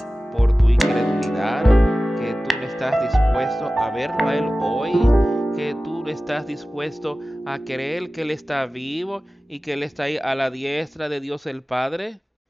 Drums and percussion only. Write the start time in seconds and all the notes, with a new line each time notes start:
0.38 kick
0.60 kick
0.80 finger snap, closed hi-hat
1.23 closed hi-hat
1.65 kick
2.50 finger snap
3.14 kick
4.20 finger snap
5.03 kick, crash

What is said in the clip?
por tu incredulidad que tú no estás dispuesto a verlo a Él hoy? Que tú estás dispuesto a creer que Él está vivo y que Él está ahí a la diestra de Dios el Padre,